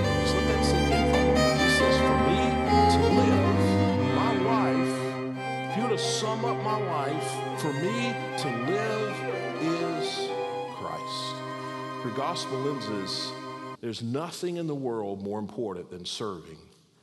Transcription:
<<
  \new Staff \with { instrumentName = "Violin" } { \time 3/4 \key c \minor \tempo 4 = 135 g''2 g''4 | g''4 g''2 | f''4 ees''4 f''4 | ees''4 ees''4. r8 |
g''8. aes''16 g''8 f''8 e''8 g''8 | ees''8 f''8 g''8 aes''8 bes''8. c'''16 | g''8. aes''16 g''8 f''8 ees''8 g''8 | d''8 ees''8 f''8 g''8 aes''8. b''16 |
c'''2.~ | c'''2. | }
  \new Staff \with { instrumentName = "Viola" } { \time 3/4 \key c \minor b2 b4 | c'4 c'2 | c'4 c'4 b4 | c'4 c'4. r8 |
c''4 bes'4 g'4 | aes'2 c''4~ | c''4 ees''4 c''4 | f'4 g'4 b'8 r8 |
ees'2.~ | ees'2. | }
  \new Staff \with { instrumentName = "Violin" } { \time 3/4 \key c \minor d''4. g''8 f''8 d''8 | ees''8 d''8 c''8 r4. | aes'8. bes'16 aes'8 g'16 f'16 ees'8. d'16 | d'4 c'4. r8 |
g16 bes16 c'16 e'16 c'16 bes16 g16 bes16 c'16 e'16 c'16 bes16 | aes16 c'16 f'16 c'16 aes16 c'16 f'16 c'16 aes16 c'16 f'16 c'16 | g16 c'16 ees'16 c'16 g16 c'16 ees'16 c'16 g16 c'16 ees'16 c'16 | g16 b16 d'16 f'16 d'16 b16 g16 b16 d'16 f'16 d'16 b16 |
ees''2.~ | ees''2. | }
  \new Staff \with { instrumentName = "Cello" } { \clef bass \time 3/4 \key c \minor d,2. | ees,2. | f,4 g,2 | c2~ c8 r8 |
c2.~ | c2. | c2.~ | c2~ c8 r8 |
c2.~ | c2. | }
>>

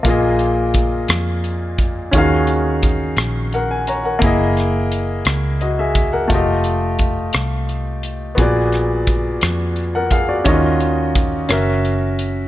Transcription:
<<
  \new Staff \with { instrumentName = "Grand piano" } { \time 6/8 \key ees \minor \tempo 4. = 58 << { r2. | r2 <bes' ges''>16 aes''16 <des'' bes''>16 <bes' ges''>16~ | <bes' ges''>16 r4. r16 <ges' ees''>16 <aes' fes''>8 <bes' ges''>16~ | <bes' ges''>16 r2 r8. |
r2 r16 <bes' ges''>16 <aes' f''>16 <ges' d''>16~ | <ges' d''>16 r2 r8. | } \\ { <bes f' aes' ees''>2. | <des' f' ges' aes' f''>2. | <bes fes' aes' ees''>2. | <a f' g' ees''>2. |
<ces' ges' aes' d''>2. | <des' f' ges' ees''>4. <des' ges' bes' fes''>4. | } >> }
  \new Staff \with { instrumentName = "Grand piano" } { \clef bass \time 6/8 \key ees \minor bes,4. r4. | ees4. r4. | r2. | r2. |
bes,4. r4. | ees4. r4. | }
  \new Staff \with { instrumentName = "Fingered electric bass" } { \clef bass \time 6/8 \key ees \minor bes,,4. f,4. | ees,4. bes,,4. | ges,,4. des,4. | f,,4. c,4. |
bes,,4. f,4. | ees,4. ges,,4. | }
  \new DrumStaff \with { instrumentName = "Drums" } \drummode { \time 6/8 <hh bd>8 hh8 <hh bd>8 <hh ss>8 hh8 <hh bd>8 | <hh bd>8 hh8 <hh bd>8 <hh ss>8 hh8 hh8 | <hh bd>8 <hh ss>8 hh8 <hh ss>8 hh8 <hh bd>8 | <hh bd>8 hh8 <hh bd>8 <hh ss>8 hh8 hh8 |
<hh bd>8 <hh ss>8 <hh bd>8 <hh ss>8 hh8 <hh bd>8 | <hh bd>8 hh8 <hh bd>8 <hh ss>8 hh8 hh8 | }
>>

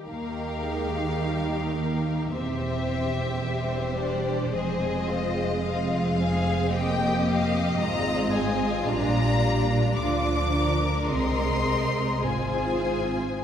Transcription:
<<
  \new Staff \with { instrumentName = "Violin section" } { \time 4/4 \key ees \major \tempo 4 = 54 f''2 e''4. d''8 | ees''4. f''8 g''8 f''8 bes''8 aes''8 | bes''4 d'''4 c'''4 aes''4 | }
  \new Staff \with { instrumentName = "Violin section" } { \time 4/4 \key ees \major << { bes'4 bes'4 c''4 c''4 | c''4 f''4 ees''2 | d''4 d''4 ees''4 c''4 | } \\ { g'2 g'2 | aes'8 f'8 f'8 aes'8 g'4 f'4~ | f'4 f'8 bes'4. aes'4 | } >> }
  \new Staff \with { instrumentName = "Viola section" } { \time 4/4 \key ees \major << { ees'2 c'4 c'8 d'8 | c'4 c'2 c'4 | d'8 d'4. c'4 f'4 | } \\ { bes8 aes8 g8 bes8 c'8 c'8 g4 | aes2 bes4 aes4 | g4 f4 aes4 c'8 c'8 | } >> }
  \new Staff \with { instrumentName = "Cello section" } { \clef bass \time 4/4 \key ees \major ees2 e,2 | f,2. aes,4 | bes,4 d4 c4 aes,4 | }
  \new Staff \with { instrumentName = "Double bass section" } { \clef bass \time 4/4 \key ees \major ees,2 e,,2 | f,,2. aes,,4 | bes,,4 d,4 c,4 aes,,4 | }
>>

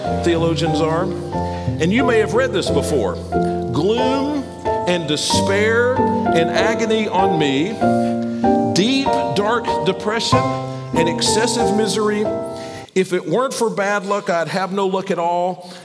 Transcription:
<<
  \new Staff \with { instrumentName = "Felt piano" } { \time 4/4 \key f \mixolydian \tempo 4 = 94 <bes' d'' f''>4 <bes' d'' g''>4 <c'' f'' a''>4 <f' a' f''>4 | \key f \major <e' a' c'' e''>4 <f' a' f''>4 <a' c'' e'' a''>4 <a' e'' a''>4 | <bes' d'' bes''>4 <a' a''>8 <f' f''>8 <e' a' bes' e''>4 <g' bes' g''>4 | <f' c'' d'' f''>4 <g' d'' g''>4 <bes' d'' f'' bes''>4 <bes' d'' bes''>4 |
<c'' e'' g'' c'''>4 <bes' bes''>8 <a' a''>8 <g' bes' e'' g''>4 <e' bes' e''>8. r16 | }
  \new Staff \with { instrumentName = "Felt piano" } { \time 4/4 \key f \mixolydian f,8 d8 d'8 f'8 f,8 c8 a8 f'8 | \key f \major f,4 <f a>2. | g,4 <g bes>2. | bes,4 <bes c' d'>2. |
c4 <bes c' e'>2. | }
>>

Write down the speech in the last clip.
theologians are? And you may have read this before. Gloom and despair and agony on me, deep, dark depression and excessive misery. If it weren't for bad luck, I'd have no luck at all.